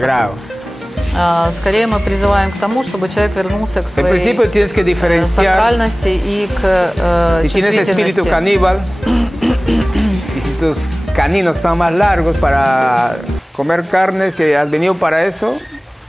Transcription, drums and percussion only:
0.97 kick loud
0.97 closed hi-hat medium
1.29 closed hi-hat medium
1.45 kick medium
1.60 closed hi-hat medium
1.76 high bongo medium
1.92 kick loud
1.92 snare loud
1.92 closed hi-hat medium
1.92 high bongo medium
2.08 kick medium
2.23 kick medium
2.23 closed hi-hat medium
2.39 closed hi-hat medium
2.55 snare medium
2.55 closed hi-hat medium
2.55 high bongo medium
2.71 cross-stick medium
2.87 snare loud
2.87 closed hi-hat medium
3.03 closed hi-hat soft
3.18 closed hi-hat medium
3.18 high bongo medium
3.18 low bongo medium
3.50 kick loud
3.50 closed hi-hat medium
3.81 closed hi-hat medium
3.97 kick medium
4.13 closed hi-hat medium
4.28 high bongo medium
4.44 kick loud
4.44 closed hi-hat medium
4.44 high bongo medium
4.76 kick medium
4.76 closed hi-hat medium
4.92 closed hi-hat medium
5.08 closed hi-hat medium
5.08 high bongo medium
5.23 kick medium
5.23 cross-stick medium
5.39 snare loud
5.39 closed hi-hat medium
5.55 closed hi-hat soft
5.71 closed hi-hat medium
5.71 high bongo medium
5.71 low bongo medium
5.87 snare medium
6.02 kick loud
6.02 closed hi-hat medium
6.34 closed hi-hat medium
6.50 kick medium
6.65 closed hi-hat medium
6.81 high bongo medium
6.97 kick loud
6.97 snare loud
6.97 closed hi-hat medium
6.97 high bongo medium
7.13 kick loud
7.29 kick medium
7.29 closed hi-hat medium
7.45 closed hi-hat medium
7.60 snare medium
7.60 closed hi-hat medium
7.60 high bongo medium
7.76 cross-stick medium
7.92 snare loud
7.92 closed hi-hat medium
8.08 closed hi-hat soft
8.24 closed hi-hat medium
8.24 high bongo medium
8.24 low bongo medium
8.55 kick loud
8.55 closed hi-hat medium
8.71 closed hi-hat medium
8.87 closed hi-hat medium
9.03 kick medium
9.18 closed hi-hat medium
9.34 closed hi-hat medium
9.34 high bongo medium
9.49 kick loud
9.49 closed hi-hat medium
9.49 high bongo medium
9.66 kick medium
9.81 kick medium
9.81 closed hi-hat medium
9.97 closed hi-hat medium
10.13 snare medium
10.13 closed hi-hat medium
10.13 high bongo medium
10.29 kick medium
10.29 cross-stick medium
10.45 snare loud
10.45 closed hi-hat medium
10.60 closed hi-hat soft
10.76 closed hi-hat medium
10.76 high bongo medium
10.76 low bongo medium
10.92 snare medium
11.08 kick loud
11.08 closed hi-hat medium
11.40 closed hi-hat medium
11.55 kick medium
11.71 closed hi-hat medium
11.86 high bongo medium
12.02 kick loud
12.02 snare loud
12.02 closed hi-hat medium
12.02 high bongo medium
12.19 kick medium
12.34 kick medium
12.34 closed hi-hat medium
12.50 closed hi-hat medium
12.66 snare medium
12.66 closed hi-hat medium
12.66 high bongo medium
12.81 cross-stick medium
12.97 snare loud
12.97 closed hi-hat medium
13.13 closed hi-hat soft
13.29 closed hi-hat medium
13.29 high bongo medium
13.29 low bongo medium

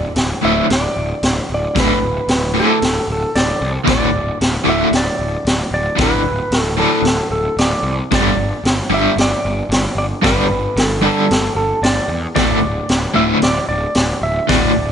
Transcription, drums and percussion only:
0.16 snare loud
0.16 open hi-hat medium
0.70 snare loud
0.70 open hi-hat medium
1.23 snare loud
1.23 open hi-hat medium
1.76 kick loud
1.76 snare loud
1.76 open hi-hat medium
2.28 snare loud
2.28 open hi-hat medium
2.82 snare loud
2.82 open hi-hat medium
3.35 snare loud
3.35 open hi-hat medium
3.87 kick loud
3.87 snare loud
3.87 open hi-hat medium
4.41 snare loud
4.41 open hi-hat medium
4.93 snare loud
4.93 open hi-hat medium
5.46 snare loud
5.46 open hi-hat medium
5.98 kick loud
5.98 snare loud
5.98 open hi-hat medium
6.52 snare loud
6.52 open hi-hat medium
7.05 snare loud
7.05 open hi-hat medium
7.58 snare loud
7.58 open hi-hat medium
8.11 kick loud
8.11 snare loud
8.11 open hi-hat soft
8.65 snare loud
8.65 open hi-hat medium
9.18 snare loud
9.18 open hi-hat medium
9.71 snare loud
9.71 open hi-hat medium
10.24 kick loud
10.24 snare loud
10.24 open hi-hat medium
10.77 snare loud
10.77 open hi-hat medium
11.31 snare loud
11.31 open hi-hat medium
11.84 snare loud
11.84 open hi-hat medium
12.36 kick loud
12.36 snare loud
12.36 open hi-hat medium
12.89 snare loud
12.89 open hi-hat medium
13.42 snare loud
13.42 open hi-hat medium
13.95 snare loud
13.95 open hi-hat medium
14.49 kick loud
14.49 snare loud
14.49 open hi-hat medium

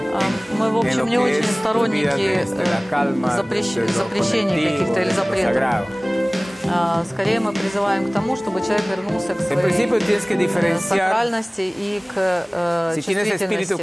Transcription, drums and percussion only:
0.21 snare loud
0.82 kick loud
1.43 snare loud
2.04 kick medium
2.35 kick medium
2.66 snare loud
3.27 kick loud
3.88 snare loud
4.19 kick medium
4.49 kick medium
4.80 kick medium
5.10 snare loud
5.72 kick loud
6.33 snare loud
6.64 kick loud
6.94 kick medium
7.25 kick medium
7.55 snare loud
8.17 kick loud
8.78 snare loud
9.09 kick loud
9.39 kick medium
9.70 kick medium
10.00 snare loud
10.62 kick loud

